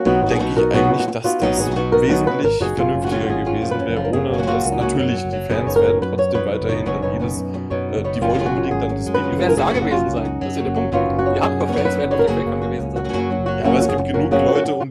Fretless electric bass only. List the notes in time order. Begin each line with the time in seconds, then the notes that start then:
0.05 B1
0.22 G#1
0.31 B1
1.42 B1
1.58 G#1
1.67 B1
2.43 G#1
2.60 F#1
2.77 F#1
2.94 F#1
3.28 G#1
3.63 F#2
3.88 F#1
4.13 F#1
4.30 F#1
4.65 C#2
4.99 F#2
5.24 F#1
5.50 F#1
5.67 F#1
6.01 F#2
6.35 F#2
6.61 F#1
6.86 F#1
7.03 F#1
7.37 F#2
7.70 F#2
7.96 F#1
8.21 F#1
8.38 F#1
8.73 G#1
9.06 F#2
9.32 F#1
9.57 F#1
9.74 F#1
10.07 C#2
10.42 F#2
10.67 F#1
10.92 F#1
11.09 F#1
11.43 F#2
11.77 F#2
12.03 F#1
12.28 F#1
12.46 F#1
12.79 C#2
13.13 F#2
13.38 F#1
13.63 F#1
13.81 D#2
13.89 F#1